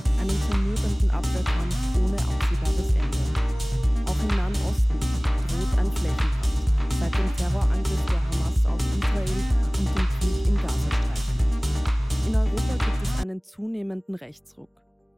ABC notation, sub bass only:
X:1
M:4/4
L:1/8
Q:1/4=127
K:Cm
V:1 name="Sub bass" clef=bass
z C,, z C,, z C,, z G,,, | z C,, z C,, z C,, z G,,, | z C,, z C,, z C,, z G,,, | z C,, z C,, z C,, z C,, |
z C,, z C,, z C,, z G,,, | z C,, z C,, z C,, z G,,, | z C,, z C,, z C,, z G,,, |]